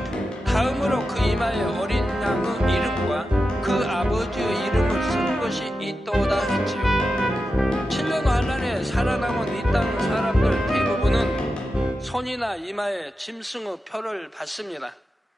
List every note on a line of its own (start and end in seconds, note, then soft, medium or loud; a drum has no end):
0.11 0.31 G#1 medium
0.11 0.25 D#3 medium
0.11 0.26 G3 medium
0.11 davul high medium
0.22 davul high soft
0.32 davul high medium
0.40 davul high soft
0.44 0.57 G1 loud
0.44 0.62 D3 medium
0.44 0.65 G3 medium
0.44 0.66 B3 loud
0.44 davul low medium
0.49 0.63 B3 medium
0.57 davul high soft
0.63 0.81 G#3 medium
0.63 0.85 C4 medium
0.63 davul high medium
0.74 davul high soft
0.79 1.02 C2 medium
0.79 0.97 D3 medium
0.79 0.90 G3 medium
0.79 davul high medium
0.83 0.97 B3 medium
0.83 0.93 B3 medium
0.89 1.10 G#3 medium
0.89 1.11 C4 medium
1.01 davul high medium
1.08 1.15 G3 medium
1.08 1.15 B3 medium
1.08 davul high soft
1.16 1.28 D2 medium
1.16 1.32 F3 medium
1.16 1.29 G#3 medium
1.16 1.33 G#3 medium
1.16 1.29 B3 loud
1.16 davul low medium
1.27 1.43 F3 medium
1.27 1.43 G#3 medium
1.27 davul high soft
1.38 davul high medium
1.44 1.51 G#3 medium
1.44 1.56 C4 medium
1.44 davul high soft
1.51 1.73 D#2 medium
1.51 1.67 F3 medium
1.51 1.71 G#3 medium
1.51 1.68 G#3 medium
1.51 1.73 B3 medium
1.51 davul high medium
1.71 1.81 G#3 medium
1.71 1.83 C4 medium
1.71 davul high medium
1.80 1.87 B3 medium
1.80 1.89 D4 medium
1.80 davul high soft
1.88 1.99 F2 loud
1.88 2.03 F3 medium
1.88 2.05 G#3 medium
1.88 2.04 G#3 medium
1.88 2.07 B3 medium
1.88 davul low medium
2.01 davul high soft
2.05 2.22 G#3 medium
2.05 2.24 C4 medium
2.05 davul high medium
2.18 davul high soft
2.22 2.43 C2 medium
2.22 2.39 F3 medium
2.22 2.35 G#3 medium
2.22 2.40 G#3 medium
2.22 2.36 C4 loud
2.22 davul high medium
2.33 2.51 G3 medium
2.33 2.55 B3 medium
2.44 davul high medium
2.50 2.58 G#3 medium
2.50 2.61 C4 medium
2.50 davul high soft
2.59 2.69 F2 loud
2.59 2.74 F3 medium
2.59 3.09 G#3 medium
2.59 2.74 G#3 medium
2.59 3.10 C4 loud
2.59 davul low medium
2.70 davul high soft
2.79 davul high medium
2.95 3.14 F2 medium
2.95 3.11 F3 medium
2.95 3.10 G#3 medium
2.95 davul high medium
3.30 3.40 G2 loud
3.30 3.44 G3 medium
3.30 3.50 G3 medium
3.30 3.52 B3 medium
3.30 3.46 B3 medium
3.30 davul low loud
3.41 davul high soft
3.48 3.64 G#3 medium
3.48 3.67 C4 medium
3.48 davul high medium
3.59 davul high soft
3.65 3.86 D2 medium
3.65 3.76 G3 medium
3.65 3.80 G3 medium
3.65 3.80 B3 medium
3.65 3.79 B3 loud
3.65 davul high medium
3.75 3.91 G#3 medium
3.75 3.94 C4 medium
3.85 davul high medium
3.92 4.00 G3 medium
3.92 davul high soft
3.97 4.03 B3 medium
4.01 4.11 D2 medium
4.01 4.15 F3 medium
4.01 4.15 G#3 medium
4.01 4.05 G#3 medium
4.01 4.07 B3 loud
4.01 davul low medium
4.09 4.30 F3 medium
4.13 4.34 G#3 medium
4.13 davul high soft
4.22 davul high medium
4.28 4.37 G#3 medium
4.28 davul high soft
4.33 4.56 G#2 medium
4.33 4.49 F3 medium
4.33 4.51 G#3 medium
4.33 4.43 C4 medium
4.37 4.55 G#3 medium
4.37 davul high medium
4.42 4.60 B3 loud
4.55 4.72 G#3 medium
4.55 4.78 C4 loud
4.55 davul high medium
4.72 4.82 F2 loud
4.72 4.87 F3 medium
4.72 4.91 G#3 medium
4.72 4.86 G#3 medium
4.72 davul low medium
4.77 4.94 D4 loud
4.83 davul high soft
4.89 5.08 C4 medium
4.89 5.12 D#4 loud
4.89 davul high medium
5.01 davul high soft
5.07 5.27 C2 medium
5.07 5.23 F3 medium
5.07 5.22 G#3 medium
5.07 5.27 C4 medium
5.07 5.31 F4 loud
5.07 davul high medium
5.27 5.38 C4 medium
5.27 5.39 D#4 loud
5.27 davul high medium
5.36 5.46 B3 medium
5.36 5.49 D4 medium
5.36 davul high soft
5.44 5.58 D#3 medium
5.44 5.58 G3 medium
5.44 5.79 G3 medium
5.48 5.81 C4 medium
5.78 5.92 D#3 medium
5.78 5.93 G3 medium
6.12 6.33 C2 medium
6.12 6.18 G3 medium
6.12 6.16 C5 loud
6.12 davul low medium
6.23 6.43 B3 medium
6.23 6.42 D5 loud
6.23 davul high soft
6.33 davul high medium
6.40 6.51 G#3 medium
6.40 6.50 C5 loud
6.40 davul high soft
6.48 6.68 G2 medium
6.48 6.58 G3 loud
6.48 6.57 B4 loud
6.48 davul high medium
6.59 6.75 G#3 medium
6.59 6.77 C5 medium
6.67 davul high medium
6.74 6.83 G3 medium
6.74 6.83 B4 medium
6.83 7.03 G1 loud
6.83 7.01 G3 medium
6.83 7.02 B4 loud
6.83 davul low medium
6.93 davul high soft
6.99 7.19 G#3 medium
6.99 7.20 C5 loud
6.99 davul high medium
7.10 davul high soft
7.18 7.37 B1 medium
7.18 7.27 G3 medium
7.18 7.28 B4 loud
7.18 davul high medium
7.28 7.47 F3 medium
7.28 7.51 G#4 medium
7.36 davul high medium
7.46 7.54 D#3 medium
7.46 7.56 G4 medium
7.53 7.72 C2 loud
7.53 7.75 D#3 medium
7.53 davul low medium
7.57 7.75 G4 loud
7.72 7.83 F3 medium
7.72 7.84 G#4 medium
7.72 davul high medium
7.82 7.93 F3 soft
7.82 7.92 G#4 medium
7.82 davul high soft
7.89 8.08 G#1 medium
7.89 8.60 D#3 medium
7.89 8.60 G4 medium
7.89 davul high medium
8.07 davul high medium
8.23 8.42 G1 loud
8.23 davul low loud
8.35 davul high soft
8.42 davul high medium
8.51 davul high soft
8.58 8.74 F2 medium
8.58 davul high medium
8.70 davul high soft
8.77 8.92 D2 medium
8.77 davul high medium
8.93 9.12 C2 loud
8.93 9.06 G3 medium
8.93 9.04 C5 medium
8.93 davul low medium
9.03 9.23 B3 medium
9.03 9.22 D5 medium
9.03 davul high soft
9.11 davul high medium
9.20 9.29 G#3 medium
9.20 9.30 C5 medium
9.20 davul high soft
9.28 9.48 D2 medium
9.28 9.38 G3 medium
9.28 9.38 B4 medium
9.28 davul high medium
9.39 9.57 G#3 medium
9.39 9.56 C5 medium
9.47 davul high medium
9.54 9.64 G3 medium
9.54 9.62 B4 medium
9.62 9.83 G1 loud
9.62 9.73 B4 medium
9.62 davul low medium
9.67 9.76 G3 medium
9.72 9.86 B3 medium
9.72 9.80 D5 medium
9.72 davul high soft
9.79 9.94 C5 medium
9.79 davul high medium
9.84 10.01 G#3 medium
9.93 10.05 B4 medium
9.93 davul high soft
9.99 10.19 D2 medium
9.99 10.09 G3 loud
9.99 davul high medium
10.08 10.20 G#3 medium
10.08 10.18 C5 medium
10.17 10.33 G3 medium
10.17 10.35 B4 medium
10.17 davul high medium
10.33 10.53 C2 loud
10.33 10.44 G3 medium
10.33 10.44 C5 loud
10.33 davul low loud
10.42 10.53 B3 medium
10.42 10.51 D5 loud
10.42 davul high soft
10.50 10.71 G#3 medium
10.50 10.70 C5 loud
10.50 davul high medium
10.68 10.88 G2 medium
10.68 10.86 C4 medium
10.68 10.87 D#5 loud
10.68 davul high medium
10.85 10.95 B3 medium
10.85 10.98 D5 medium
10.85 davul high medium
10.96 11.05 B3 medium
10.96 11.06 D5 medium
11.03 11.23 C2 loud
11.03 11.39 G3 medium
11.03 11.39 C5 loud
11.03 davul low medium
11.12 davul high soft
11.21 davul high medium
11.30 davul high soft
11.38 11.54 D2 medium
11.38 davul high medium
11.56 11.72 C2 medium
11.56 davul high medium
11.67 davul high soft
11.73 11.90 C2 loud
11.73 11.91 G3 medium
11.73 11.90 C5 medium
11.73 davul low medium